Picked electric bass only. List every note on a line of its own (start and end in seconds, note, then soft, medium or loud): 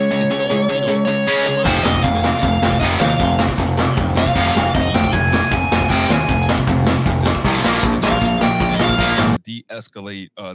1.65 1.79 F1 medium
1.85 1.99 F1 medium
2.04 2.31 F1 medium
2.43 2.56 F1 medium
2.62 2.76 F1 medium
2.81 2.95 F1 medium
3.00 3.14 D#2 medium
3.20 3.47 F1 medium
3.58 3.85 F1 medium
3.97 4.24 F1 medium
4.35 4.49 F1 medium
4.56 4.69 F1 medium
4.75 4.88 F1 medium
4.94 5.08 F1 loud
5.13 5.40 F1 medium
5.51 5.65 F1 medium
5.72 5.85 F1 medium
5.90 6.03 F1 medium
6.09 6.23 D#2 medium
6.28 6.55 F1 medium
6.67 6.94 F1 medium
7.06 7.33 F1 medium
7.44 7.58 C2 medium
7.64 7.78 A#1 medium
7.83 7.97 A#1 medium
8.03 8.16 A#1 medium
8.21 8.49 A#1 medium
8.61 8.74 A#1 medium
8.80 8.93 A#1 medium
8.99 9.12 A#1 medium
9.20 9.33 G#1 loud